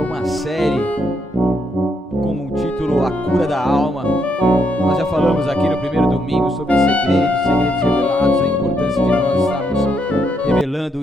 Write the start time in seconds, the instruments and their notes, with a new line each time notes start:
Already playing: alto saxophone F#4
0.19 tuba F#2, euphonium F#3, french horn D4
0.39 alto saxophone D4
0.57 tuba C#2, euphonium F3, french horn C#4, alto saxophone F4
0.77 alto saxophone G#4
0.97 tuba G#1, euphonium F3, french horn C#4
1.34 tuba B1, euphonium F#3, french horn D4
1.73 tuba F#2, euphonium F#3, french horn D4
2.12 tuba C#2, euphonium F3, french horn C#4
2.50 tuba C#2, euphonium F3, french horn C#4, alto saxophone G#4
2.88 tuba B1, euphonium F#3, french horn D4
3.09 alto saxophone F4
3.26 tuba F#2, euphonium F#3, french horn D4, alto saxophone F#4
3.47 alto saxophone D5
3.63 tuba C#2, euphonium F3, french horn C#4
4.02 tuba G#1, euphonium F3, french horn C#4, alto saxophone C#5
4.23 alto saxophone D5
4.39 tuba B1, euphonium F#3, french horn D4, alto saxophone C#5
4.79 tuba F#2, euphonium F#3, french horn D4
5.16 tuba B1, euphonium F#3, french horn D4, alto saxophone B4
5.36 alto saxophone D5
5.55 tuba F#2, euphonium F#3, french horn D4
5.94 tuba B1, euphonium F#3, french horn D4
6.31 tuba B1, euphonium F#3, french horn D4
6.68 tuba C#2, euphonium F3, french horn C#4, alto saxophone F5
6.88 alto saxophone F#5
7.06 tuba F#2, euphonium F3, french horn C#4, alto saxophone F5
7.44 tuba B1, euphonium F#3, french horn D4
7.82 tuba B1, euphonium F#3, french horn D4, alto saxophone D5
8.02 alto saxophone C#5
8.20 tuba C#2, euphonium F3, french horn C#4
8.39 tuba F1
8.58 tuba G#1, euphonium F3, french horn C#4
8.76 tuba B1, alto saxophone D5
8.96 tuba B1, euphonium F#3, french horn D4, alto saxophone C#5
9.09 alto saxophone D5 F5
9.15 alto saxophone D5
9.22 alto saxophone C#5
9.33 tuba F#2, euphonium F#3, french horn D4
9.47 alto saxophone D5 F5
9.53 alto saxophone D5
9.60 alto saxophone B4
9.71 tuba C#2, euphonium F3, french horn C#4, alto saxophone C#5
9.86 alto saxophone G#4
9.98 alto saxophone B4
10.09 tuba G#1, euphonium F3, french horn C#4, alto saxophone A4
10.25 alto saxophone B4
10.38 alto saxophone C#5
10.47 tuba B1, euphonium F#3, french horn D4
10.51 alto saxophone B4